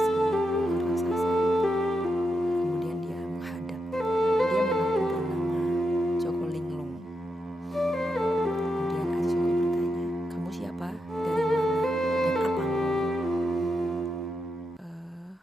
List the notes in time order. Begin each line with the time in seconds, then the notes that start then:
Already playing: F2 A4
0.33 G4
0.67 F4
1.11 A4
1.63 G4
2.04 F4
3.05 F2
3.93 C5
4.00 A4
4.40 C5
4.71 A4
4.97 G4
5.18 F4
7.02 F2
7.73 D5
7.93 C5
8.17 A4
8.44 G4
9.03 F4
11.02 F2
11.12 A4
11.84 C5
12.36 A4
12.48 A4
12.57 G4
13.24 F4